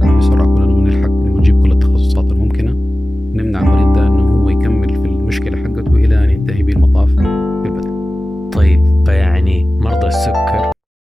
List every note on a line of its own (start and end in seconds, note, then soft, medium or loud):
0.01 1.35 C2 loud
0.01 3.57 G3 medium
0.01 3.58 C4 medium
0.01 3.59 D4 medium
0.07 3.60 E4 medium
0.07 3.61 G4 medium
1.39 3.59 C2 loud
3.59 5.83 C2 loud
3.59 7.15 G3 medium
3.59 7.16 C4 medium
3.59 7.17 D4 medium
3.65 7.18 E4 medium
3.65 7.19 G4 medium
5.87 6.33 C2 loud
6.31 6.57 C3 medium
6.55 6.75 C2 loud
6.76 7.19 C2 loud
7.18 8.51 G1 loud
7.18 10.72 G3 medium
7.18 10.72 B3 medium
7.22 10.72 F4 medium
7.22 9.87 A4 medium
8.55 10.72 D2 loud
9.90 10.13 B4 medium
9.90 10.13 F5 medium
10.14 10.34 D5 medium
10.14 10.33 G5 medium
10.35 10.58 E5 medium
10.35 10.57 A5 medium
10.59 10.72 A4 medium
10.59 10.72 D5 medium